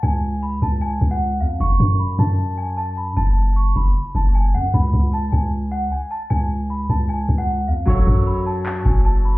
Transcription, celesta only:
\new Staff \with { instrumentName = "Celesta" } { \time 4/4 \key fis \minor \tempo 4 = 153 gis''4 b''8 a''8 gis''8. fis''8. eis''8 | cis'''4 b''8 a''4 gis''8 a''8 b''8 | a''4 cis'''8 b''4 a''8 gis''8 fis''8 | b''4 a''8 gis''4 fis''8 gis''8 a''8 |
gis''4 b''8 a''8 gis''8. fis''8. eis''8 | cis'''4 b''8 a''4 gis''8 a''8 b''8 | }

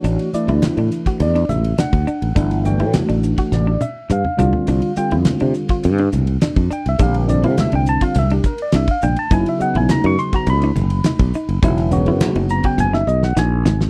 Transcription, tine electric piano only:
<<
  \new Staff \with { instrumentName = "Tine electric piano" } { \time 4/4 \key c \major \tempo 4 = 104 cis''8 d''8 r4 d''8 e''8 fis''4~ | fis''8 g''8 r4 d''8 e''8 f''4~ | f''8 g''8 r2 r8 g''16 e''16 | f''16 bes'16 d''16 f''16 e''16 g''16 a''16 f''16 e''16 g'16 bes'16 d''16 e''16 f''16 g''16 a''16 |
gis''16 e''16 fis''16 gis''16 bes''16 cis'''16 c'''16 bes''16 b''2 | r4. bes''16 g''16 gis''16 e''16 dis''16 fis''16 gis''8. r16 | }
  \new Staff \with { instrumentName = "Tine electric piano" } { \time 4/4 \key c \major <e a d' fis'>8 <e a d' e'>2 r4. | <e a d' e'>8 <e a d' fis'>2 r4 <d g c' f'>8~ | <d g c' f'>8 <d g c' f'>2 r4. | <d g c' g'>8 <d g c' d'>2 r4. |
<cis fis b e'>8 <cis fis b dis'>2 r4. | <cis fis b e'>8 <cis fis b fis'>2 r4. | }
>>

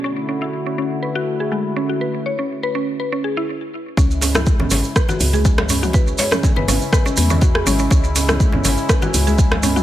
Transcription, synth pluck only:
\new Staff \with { instrumentName = "Synth pluck" } { \time 4/4 \key cis \phrygian \tempo 4 = 122 cis'16 r16 cis'16 e'16 r16 cis'16 cis'16 r16 b'16 fis'16 r16 gis'16 gis16 r16 cis'16 fis'16 | b'16 r16 cis''16 cis'16 r16 b'16 cis'16 r16 b'16 cis'16 gis'16 e'16 r4 | cis'16 r16 cis'16 e'16 r16 cis'16 cis'16 r16 b'16 fis'16 r16 gis'16 gis16 r16 cis'16 fis'16 | b'16 r16 cis''16 cis'16 r16 b'16 cis'16 r16 b'16 cis'16 b16 cis'16 fis'16 gis'16 cis'16 cis'16 |
cis'16 r16 cis'16 e'16 r16 cis'16 cis'16 r16 b'16 fis'16 r16 gis'16 gis16 r16 cis'16 fis'16 | }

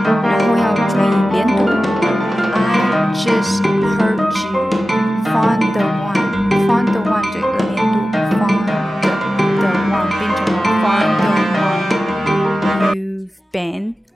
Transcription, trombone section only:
\new Staff \with { instrumentName = "Trombone section" } { \clef bass \time 4/4 \key c \dorian \tempo 4 = 167 << { a8 bes4. bes8 g4 a8 | g8 a4. r2 | r1 | r1 |
r1 | r1 | r1 | r1 |
r1 | } \\ { ees8 <ees g>4. <ees g>8 <bes, ees>4. | <c ees>8 <c ees>2 r4. | r1 | r1 |
r1 | r1 | r1 | r1 |
r1 | } >> }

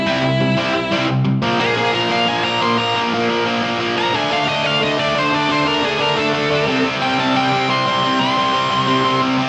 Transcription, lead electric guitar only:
\new Staff \with { instrumentName = "Lead electric guitar" } { \time 4/4 \key bes \lydian \tempo 4 = 177 <e' e''>2. r4 | r8 aes'4 bes'8 f''8 aes''8 bes''8 c'''8 | bes''8 r2. bes''8 | aes''8 f''8 ees''8 f''8 ees''8 d''8 c''8 d''8 |
c''8 bes'8 aes'8 bes'8 a'2 | r8 g''8 a''8 g''4 c'''4. | c'''2. r4 | }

